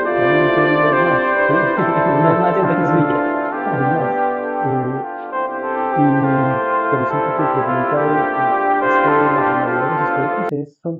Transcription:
<<
  \new Staff \with { instrumentName = "Cornet" } { \time 6/8 \key c \major \tempo 4. = 69 c''4. c''8. b'8. | a'4. a'4. | g'4. a'8 g'8 f'8 | c''8 a'8 g'8 c''4. |
a'8 g'8 f'8 g'4. | c''8 a'8 g'8 a'4. | }
  \new Staff \with { instrumentName = "Trumpet" } { \time 6/8 \key c \major d''4. c''4. | a'4. f'4. | g'2~ g'16 r8. | g'4. f'4. |
e'4. g'4. | f'4. f'4. | }
  \new Staff \with { instrumentName = "French horn" } { \time 6/8 \key c \major f'8. e'16 d'8 c'8. d'16 e'8 | e'4. d'4. | b2~ b8 r8 | e'2. |
c'4. d'4.~ | d'4. c'8 b8 a8 | }
  \new Staff \with { instrumentName = "Trombone" } { \clef bass \time 6/8 \key c \major a4. g4. | g4. f8. e8. | d2~ d8 r8 | c'4. a4. |
g4. bes8 a8 g8~ | g4. f4. | }
  \new Staff \with { instrumentName = "Tuba" } { \clef bass \time 6/8 \key c \major f,4. c,4. | cis,4. d,4. | g,2~ g,8 r8 | c,4. c,4. |
c,4. bes,,4. | a,,4. f,,4. | }
>>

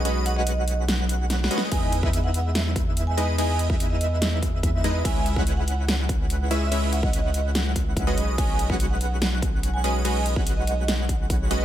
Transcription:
<<
  \new Staff \with { instrumentName = "Vibraphone" } { \time 4/4 \key b \major \tempo 4 = 144 r8 fis''16 dis''4 r2 r16 | gis''16 gis''16 r8. fis''16 fis''16 r4. gis''8 r16 | gis''8 r8. dis''4 r4. r16 | gis''16 gis''16 r8. fis''16 fis''16 r2 r16 |
r8 fis''16 dis''4 r2 r16 | gis''16 gis''16 r8. fis''16 fis''16 r4. gis''8 r16 | gis''8 r8. dis''4 r4. r16 | }
  \new Staff \with { instrumentName = "Digital synth lead" } { \time 4/4 \key b \major dis''8. fis''2~ fis''8. dis''8 | dis''8. e''2~ e''8. dis''8 | dis''8. e''2~ e''8. dis''8 | e''8. fis''2~ fis''8. e''8 |
e''8. fis''2~ fis''8 dis''8. | dis''8. fis''2~ fis''8. dis''8 | dis''8. fis''2~ fis''8. dis''8 | }
  \new Staff \with { instrumentName = "Supersaw synth" } { \time 4/4 \key b \major <gis cis' fis' b' dis''>8. <gis cis' fis' b' fis''>2~ <gis cis' fis' b' fis''>8. <gis cis' fis' b' dis''>8 | <gis dis' e' b' dis''>8. <gis dis' e' b' e''>2~ <gis dis' e' b' e''>8. <gis dis' e' b' dis''>8 | <gis dis' e' b' dis''>8. <gis dis' e' b' e''>2~ <gis dis' e' b' e''>8. <gis dis' e' b' dis''>8 | <gis cis' e' b' e''>8. <gis cis' e' b' fis''>2~ <gis cis' e' b' fis''>8. <gis cis' e' b' e''>8 |
<gis cis' e' b' e''>8. <gis cis' e' b' fis''>2~ <gis cis' e' b' fis''>8 <gis cis' fis' b' dis''>8. | <gis cis' fis' b' dis''>8. <gis cis' fis' b' fis''>2~ <gis cis' fis' b' fis''>8. <gis cis' fis' b' dis''>8 | <gis cis' fis' b' dis''>8. <gis cis' fis' b' fis''>2~ <gis cis' fis' b' fis''>8. <gis cis' fis' b' dis''>8 | }
  \new Staff \with { instrumentName = "Sub bass" } { \clef bass \time 4/4 \key b \major b,,2.~ b,,8 r8 | e,1~ | e,1 | cis,1~ |
cis,2.~ cis,8 b,,8~ | b,,1~ | b,,1 | }
  \new DrumStaff \with { instrumentName = "Drums" } \drummode { \time 4/4 hh8 hh8 hh8 hh8 <hh sn>8 hh8 \tuplet 3/2 { <hh sn>16 r16 sn16 hh16 sn16 r16 } | <cymc hh bd>8 hh16 bd16 hh8 hh8 <hh sn>8 <hh bd>8 hh8 hh8 | <cymc hh>8 hh16 bd16 hh8 hh8 <hh sn>8 <hh bd>8 <hh bd>8 hh8 | <cymc hh bd>8 hh16 bd16 hh8 hh8 <hh sn>8 <hh bd>8 hh8 hh8 |
<cymc hh>8 hh16 bd16 hh8 hh8 <hh sn>8 <hh bd>8 <hh bd>8 hh8 | <cymc hh bd>8 hh16 bd16 hh8 hh8 <hh sn>8 <hh bd>8 hh8 hh8 | <cymc hh>8 hh16 bd16 hh8 hh8 <hh sn>8 <hh bd>8 <hh bd>8 hh8 | }
>>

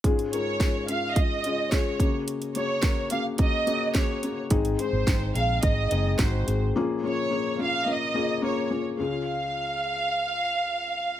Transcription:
<<
  \new Staff \with { instrumentName = "Violin section" } { \time 4/4 \key des \major \tempo 4 = 107 r8 des''4 f''8 ees''4 des''8. r16 | r8 des''4 f''8 ees''4 des''8. r16 | r8 c''4 f''8 ees''4 c''8. r16 | r8 des''4 f''8 ees''4 des''8. r16 |
f''1 | }
  \new Staff \with { instrumentName = "Felt piano" } { \time 4/4 \key des \major <aes des' f' aes'>8 <aes des' f' bes'>8 <aes des' f' aes'>8 <aes des' f' aes'>8 <aes des' f' aes'>8 <aes des' f' aes'>8 <aes des' f' aes'>8 <bes des' ges' aes'>8~ | <bes des' ges' aes'>8 <bes des' ges' aes'>8 <bes des' ges' bes'>8 <bes des' ges' aes'>8 <bes des' ges' aes'>8 <bes des' ges' aes'>8 <bes des' ges' aes'>8 <bes des' ges' aes'>8 | <aes c' ees' aes'>8 <aes c' ees' aes'>8 <aes c' ees' aes'>8 <aes c' ees' aes'>8 <aes c' ees' aes'>8 <aes c' ees' aes'>8 <aes c' ees' ges'>8 <aes c' ees' aes'>8 | <bes des' f' aes'>8 <bes des' f' aes'>8 <bes des' f' aes'>8 <bes des' f' aes'>8 <bes des' f' bes'>8 <bes des' f' aes'>8 <bes des' f' aes'>8 <bes des' f' aes'>8 |
<aes des' f' aes'>1 | }
  \new Staff \with { instrumentName = "Felt piano" } { \clef bass \time 4/4 \key des \major aes,4. r2 des8~ | des4 r2. | <aes, ees>4. r2 r8 | <bes, f>4. r2 r8 |
des,1 | }
  \new Staff \with { instrumentName = "Fingered electric bass" } { \clef bass \time 4/4 \key des \major r1 | r1 | aes,,8 r16 aes,,16 aes,,8 bes,,8 aes,,8 ges,,8 aes,,8 aes,,8 | r1 |
r1 | }
  \new DrumStaff \with { instrumentName = "Drums" } \drummode { \time 4/4 <hh bd>16 hh16 hh8 <hh bd sn>8 hh8 <hh bd>8 hh8 <hh bd sn>8 <hh bd>8 | hh16 hh16 hh8 <hh bd sn>8 hh8 <hh bd>8 hh8 <hh bd sn>8 hh8 | <hh bd>16 hh16 hh8 <hh bd sn>8 hh8 <hh bd>8 hh8 <hh bd sn>8 hh8 | r4 r4 r4 r4 |
r4 r4 r4 r4 | }
>>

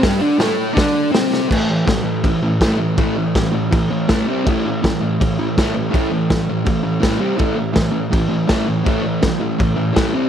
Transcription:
<<
  \new Staff \with { instrumentName = "Distorted electric guitar" } { \clef bass \time 4/4 \key g \lydian \tempo 4 = 163 <g, g>8 <d d'>8 <a, a>4 <d d'>4 <c c'>4 | <a, e a>8 <a, e>8 <a, e>8 <a, e>8 <a, e>8 <a, e>8 <a, e a>8 <a, e>8 | <a, e a>8 <a, e>8 <a, e>8 <a, e>8 <a, e>8 <a, e>8 <a, e a>8 <c g c'>8 | <a, e a>8 <a, e>8 <a, e>8 <a, e>8 <a, e>8 <a, e>8 <a, e a>8 <a, e>8 |
<a, e a>8 <a, e>8 <a, e>8 <a, e>8 <a, e>8 <a, e>8 <a, e a>8 <c g c'>8 | <a, e a>8 <a, e>8 <a, e>8 <a, e>8 <a, e>8 <a, e>8 <a, e a>8 <a, e>8 | <a, e a>8 <a, e>8 <a, e>8 <a, e>8 <a, e>8 <a, e>8 <a, e a>8 <c g c'>8 | }
  \new DrumStaff \with { instrumentName = "Drums" } \drummode { \time 4/4 <hho bd sn>4 <hho sn>4 <hho bd sn>4 <hho sn>8 sn8 | <cymc bd>4 <cymc bd sn>4 <cymc bd>4 <cymc bd sn>4 | <cymc bd>4 <cymc bd sn>4 <cymc bd>4 <cymc bd sn>4 | <cymc bd>4 <cymc bd sn>4 <cymc bd>4 <cymc bd sn>4 |
<cymc bd>4 <cymc bd sn>4 <cymc bd>4 <cymc bd sn>4 | <cymc bd>4 <cymc bd sn>4 <cymc bd>4 <cymc bd sn>4 | <cymc bd>4 <cymc bd sn>4 <cymc bd>4 <cymc bd sn>4 | }
>>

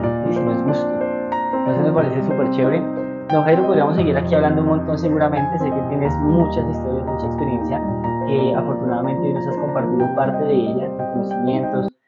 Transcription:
<<
  \new Staff \with { instrumentName = "Grand piano" } { \time 3/4 \key ees \major \tempo 4 = 92 << { r2 bes''4 | r2 g''4 | r2 aes''4 | bes''8 r2 r8 |
bes''8 r2 r8 | g''8 r2 r8 | } \\ { d''8 c''8 d''8 c''8. r16 d''8 | ees''8 c''8 ees''8 c''8. r16 ees''8 | ees''8 c''8 ees''8 c''8. r16 ees''8 | r16 g'16 <ees'' bes''>16 bes,16 ees''16 g'16 <ees'' bes''>16 bes,16 bes''16 g'16 <ees'' bes''>16 bes,16 |
r16 c''16 <d'' bes''>16 f16 d''16 c''16 <d'' bes''>16 f16 bes''16 c''16 <d'' bes''>16 f16 | r16 c''16 <ees'' g''>16 g16 ees''16 c''16 <ees'' g''>16 g16 g''16 c''16 <ees'' g''>16 g16 | } >> }
  \new Staff \with { instrumentName = "Grand piano" } { \clef bass \time 3/4 \key ees \major \tuplet 3/2 { bes,8 f8 c'8 } d'8 r8 \tuplet 3/2 { r8 c'8 f8 } | \tuplet 3/2 { c8 g8 c'8 } ees'8 r8 \tuplet 3/2 { r8 c'8 g8 } | \tuplet 3/2 { f,8 c8 c'8 } ees'8 r8 \tuplet 3/2 { r8 c'8 c8 } | \tuplet 3/2 { ees,8 g4 } r4 \tuplet 3/2 { r8 ees'8 g8 } |
\tuplet 3/2 { bes,8 bes4 } r4 \tuplet 3/2 { r8 d'8 bes8 } | \tuplet 3/2 { c8 g4 } r4 \tuplet 3/2 { r8 ees'8 g8 } | }
>>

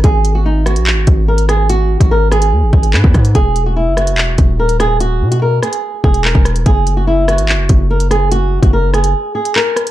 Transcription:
<<
  \new Staff \with { instrumentName = "Nylon-string guitar" } { \time 4/4 \key gis \minor \tempo 4 = 145 gis'8. fis'16 dis'8 fis'4. ais'8 gis'8 | fis'8. fis'16 ais'8 gis'4 gis'8 b'4 | gis'8. fis'16 e'8 fis'4. ais'8 gis'8 | fis'8. fis'16 ais'8 gis'4 gis'8 ais'4 |
gis'8. fis'16 e'8 fis'4. ais'8 gis'8 | fis'8. fis'16 ais'8 gis'4 gis'8 ais'4 | }
  \new Staff \with { instrumentName = "808-style bass" } { \clef bass \time 4/4 \key gis \minor gis,,4.~ gis,,16 ais,,16. gis,,16. gis,,4.~ | gis,,8. gis,,4~ gis,,16 dis,16 gis,,16 gis,,8 gis,16 dis,16 gis,8 | e,,4~ e,,16 fis,,8~ fis,,32 e,,8~ e,,32 dis,,4.~ | dis,,8 b,4 r4 e,,8. e,,8. |
fis,,4.~ fis,,16 gis,,16. fis,,16. fis,,4.~ | fis,,8. fis,,4~ fis,,16 r2 | }
  \new DrumStaff \with { instrumentName = "Drums" } \drummode { \time 4/4 <hh bd>8 hh8 r8 <hh ss>16 hh16 hc8 <hh bd>8 r16 hh16 <hh ss>8 | hh8. <hh bd>16 r8 <hh ss>16 hh16 r8 bd16 hh16 hc16 bd16 <hh bd ss>16 hh16 | <hh bd>8 hh8 r8 <hh ss>16 hh16 hc8 <hh bd>8 r16 hh16 <hh ss>8 | hh8. hh16 r8 <hh ss>16 hh16 r8 bd16 hh16 hc16 bd16 <hh ss>16 hh16 |
<hh bd>8 hh8 r8 <hh ss>16 hh16 hc8 <hh bd>8 r16 hh16 <hh ss>8 | hh8. <hh bd>16 r8 <hh ss>16 hh16 r8. hh16 hc8 <hh ss>16 hh16 | }
>>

